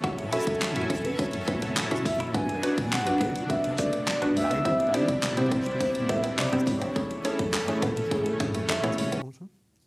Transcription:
<<
  \new Staff \with { instrumentName = "Soft synth lead" } { \time 4/4 \key b \dorian \tempo 4 = 104 cis''8 a'4~ a'16 b'16 cis''4 r8 e''8 | gis''4 fis''4 e''8 d''8 d''8 e''8~ | e''8 d''4 c''4 e''8 d''8 cis''8~ | cis''8 a'4 a'8 gis'16 a'8. e''8 cis''8 | }
  \new Staff \with { instrumentName = "Synth pluck" } { \time 4/4 \key b \dorian <cis' e' fis' a' e''>16 r16 <cis' e' fis' a' e''>8 r16 <cis' e' fis' a' e''>8 r16 <cis' e' fis' a' e''>16 r16 <cis' e' fis' a' e''>8 r16 <cis' e' fis' a' e''>8 r16 | <d' fis' b'>16 r16 <d' fis' b'>8 r16 <d' fis' b'>8 r16 <d' fis' b'>16 r16 <d' fis' b'>8 r16 <d' fis' b'>8 r16 | <b c' e' g' c''>16 r16 <b c' e' g' c''>8 r16 <b c' e' g' c''>8 r16 <b c' e' g' c''>16 r16 <b c' e' g' c''>8 r16 <b c' e' g' c''>8 r16 | <a cis' e' gis' cis''>16 r16 <a cis' e' gis' cis''>8 r16 <a cis' e' gis' cis''>8 r16 <a cis' e' gis' cis''>16 r16 <a cis' e' gis' cis''>8 r16 <a cis' e' gis' cis''>8 r16 | }
  \new Staff \with { instrumentName = "Analog synth pad" } { \time 4/4 \key b \dorian <fis cis' e' a' gis''>1 | <b, fis d'>1 | <c g d' e'>1 | <e a cis'>1 | }
  \new Staff \with { instrumentName = "Clean electric guitar" } { \time 4/4 \key b \dorian fis'16 r16 e'16 r8. cis'16 r8. b16 a16 r16 cis'16 r16 e'16 | b16 r16 d'16 r8. b16 r8. a16 a16 r16 b16 r16 b16 | c'16 r16 d'16 r8. c'16 r8. b16 b16 r16 c'16 r16 c'16 | a16 r16 cis'16 r8. b16 r8. a16 a16 r16 b16 r16 b16 | }
  \new Staff \with { instrumentName = "Analog synth bass" } { \clef bass \time 4/4 \key b \dorian fis,,8 r16 fis,16 fis,16 fis,16 r16 fis,,16 r16 fis,16 a,,16 fis,,16 fis,,16 fis,,16 fis,8 | b,,16 r8 b,,16 r16 b,,16 b,8 r16 b,,16 b,8 r16 b,,16 d,16 cis,16 | c,8 r16 c16 c16 c16 r16 c,16 r8 c,8 c16 r16 c,16 ais,,16 | a,,16 r8 a,,16 r16 a,,16 a,8 r16 a,,16 a,8 r16 a,,16 gis,,16 g,,16 | }
  \new DrumStaff \with { instrumentName = "Drums" } \drummode { \time 4/4 <hh bd>16 hh16 hh16 <hh bd>16 <hc hh sn>16 hh16 <hh bd>16 hh16 <hh bd>16 hh16 <hh bd>16 hh16 <hc hh sn>16 hh16 <hho bd>16 hh16 | <hh bd>16 hh16 hh16 <hh bd>16 <hc hh sn>16 hh16 <hh bd>16 hh16 <hh bd>16 hh16 <hh bd>16 hh16 <hc hh sn>16 hh16 hho16 hh16 | <hh bd>16 hh16 hh16 <hh bd>16 <hc hh sn>16 hh16 <hh bd>16 hh16 <hh bd>16 hh16 <hh bd>16 hh16 <hc hh sn>16 hh16 <hho bd>16 hh16 | <hh bd>16 hh16 hh16 <hh bd>16 <hc hh sn>16 hh16 <hh bd>16 hh16 <hh bd>16 hh16 <hh bd>16 hh16 <hc hh sn>16 hh16 hho16 hh16 | }
>>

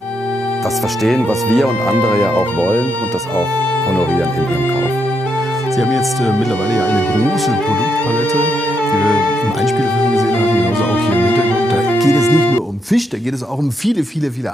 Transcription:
<<
  \new Staff \with { instrumentName = "Violin" } { \time 4/4 \key g \minor \tempo 4 = 76 g''4 a''8 bes''8 c'''4 bes''4 | a''4 g''8 f''8 g''8 a''8 g''4 | fis''4 g''8 a''8 bes''4 a''4 | g''4 f''8 ees''8 f''8 g''8 f''4 | }
  \new Staff \with { instrumentName = "Viola" } { \time 4/4 \key g \minor g'4 a'8 bes'8 c''4 bes'4 | a'4 g'8 f'8 g'8 a'8 g'4 | fis'4 g'8 a'8 bes'4 a'4 | g'4 f'8 ees'8 f'8 g'8 f'4 | }
  \new Staff \with { instrumentName = "Violin" } { \time 4/4 \key g \minor g'4 a'8 bes'8 c''4 bes'4 | a'4 g'8 f'8 g'8 a'8 g'4 | fis'4 g'8 a'8 bes'4 a'4 | g'4 f'8 ees'8 f'8 g'8 f'4 | }
  \new Staff \with { instrumentName = "Cello" } { \clef bass \time 4/4 \key g \minor bes,1 | c1 | d1 | bes,1 | }
>>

